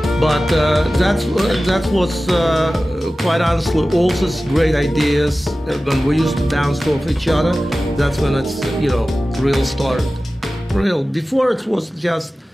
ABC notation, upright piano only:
X:1
M:4/4
L:1/16
Q:"Swing" 1/4=133
K:Bb
V:1 name="Upright piano"
[B,DFBd]4- [B,DFBd] z3 [B,DFBc]4- [B,DFBc] z3 | [B,CDA]2 z2 [B,CDA]4- [B,CDA] z6 z | [B,FGA]2 z2 [B,FGA]4- [B,FGA] z6 z | [DEFB]2 z2 [DEFB]4- [DEFB] z6 z |
[B,DFB]2 z2 [B,_D=DFG]4 [A,EFG]6 z2 | [B,CDG]2 z2 [B,CDG]4- [B,CDG] z3 [FB]2 [DG]2 |]
V:2 name="Upright piano" clef=bass
B,,6 z8 z2 | B,,6 z8 z2 | G,,6 z8 z2 | C,6 z8 z2 |
z16 | B,,6 z8 z2 |]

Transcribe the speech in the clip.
But uh, that's uh, that was uh, quite honestly all these great ideas uh, when we used to bounce off each other. That's when it's uh, you know real started. Real before it was just